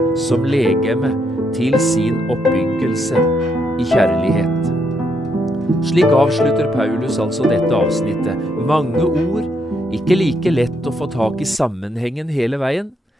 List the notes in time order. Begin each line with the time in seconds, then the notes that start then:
Already playing: E2 B2 E4 G#4 B4
0.30 A2
0.65 A3 C4 A4
1.02 C4
1.38 A3
1.73 E3 E4 C5
2.12 A3
2.45 C4 E4 C5
2.82 A3
3.15 E2 E4 B4
3.55 B3
3.91 G3 G4 E5
4.29 E3
4.64 B2
4.99 B3
5.33 G3
5.69 E3
6.01 A2 A4 D5
6.38 A3 A4 E5
6.74 C4
7.08 A3
7.43 E3 F4 D5
7.62 D4 B4
7.81 A3 E4 C5
8.19 C4
8.57 A3
8.94 E2 E4 B4
9.33 B3
9.70 G3
10.07 E3
10.45 B2
10.84 B3
11.22 G3